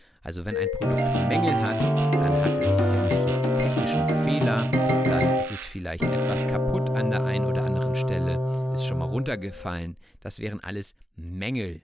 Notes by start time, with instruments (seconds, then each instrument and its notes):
0.51 vibraphone A#4
0.66 vibraphone C5
0.81 bass clarinet C3, grand piano A#3 D4 D#4 G4, vibraphone D#5, high bongo, long guiro
0.98 vibraphone F5, high bongo, claves
1.14 grand piano A#3 D4 D#4 G4, high bongo, short guiro
1.31 bass clarinet A2, vibraphone G5, high bongo, short guiro
1.47 grand piano A#3 C#4 E4 G4, vibraphone G5, high bongo, long guiro, claves
1.64 vibraphone E5, high bongo
1.80 bass clarinet D3, grand piano A#3 C#4 E4 G4, high bongo, low bongo, short guiro
1.96 vibraphone F5, short guiro
2.12 grand piano C4 D4 F4 G#4, high bongo, long guiro, claves
2.30 vibraphone D5, high bongo
2.45 grand piano C4 D4 F4 G#4, high bongo, short guiro
2.61 bass clarinet G2, high bongo, short guiro, claves
2.78 grand piano B3 D4 D#4 F4, high bongo, long guiro
2.95 high bongo
3.10 bass clarinet C3, grand piano B3 D4 D#4 F4, vibraphone B4, high bongo, low bongo, short guiro, claves
3.27 vibraphone C5, short guiro
3.43 grand piano A#3 D4 D#4 G4, high bongo, long guiro
3.59 vibraphone D#5, high bongo, claves
3.76 grand piano A#3 D4 D#4 G4, vibraphone F5, high bongo, short guiro
3.92 bass clarinet D#3, high bongo, short guiro
4.08 grand piano A#3 D4 D#4 G4, vibraphone D#5, high bongo, long guiro, claves
4.25 high bongo
4.40 bass clarinet C3, grand piano A#3 D4 D#4 G4, high bongo, low bongo, short guiro
4.57 short guiro
4.72 bass clarinet C3, grand piano C4 D#4 G4, vibraphone C5 D#5 G5, low bongo, long guiro, claves
4.88 bass clarinet C3, grand piano C4 D#4 G4, vibraphone C5 D#5 G5, low bongo, long guiro, claves
5.05 bass clarinet C3, grand piano C4 D#4 G4, vibraphone C5 D#5 G5, low bongo, long guiro, claves
5.21 bass clarinet C3, grand piano C4 D#4 G4, vibraphone C5 D#5 G5, low bongo, long guiro, claves
6.00 bass clarinet C3, grand piano A#3 D4 D#4 G4, vibraphone C5, low bongo, long guiro, claves